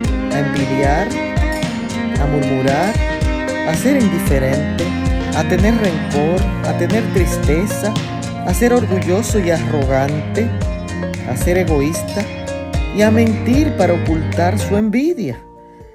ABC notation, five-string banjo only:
X:1
M:4/4
L:1/16
Q:"Swing 16ths" 1/4=113
K:Fm
V:1 name="Five-string banjo"
z2 e z c z2 B2 z f z4 z | z2 e z c z2 B2 z c z4 z | z2 e z c z2 B2 z f z4 z | z2 e z d z2 c2 z d z4 z |
f2 z e z2 e2 z2 f2 e z c z | e2 z d z2 d2 z2 e2 z2 d z | f2 z e z2 e2 z2 f2 e z c z |]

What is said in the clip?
a envidiar, a murmurar, a ser indiferente, a tener rencor, a tener tristeza, a ser orgulloso y arrogante, a ser egoísta y a mentir para ocultar su envidia.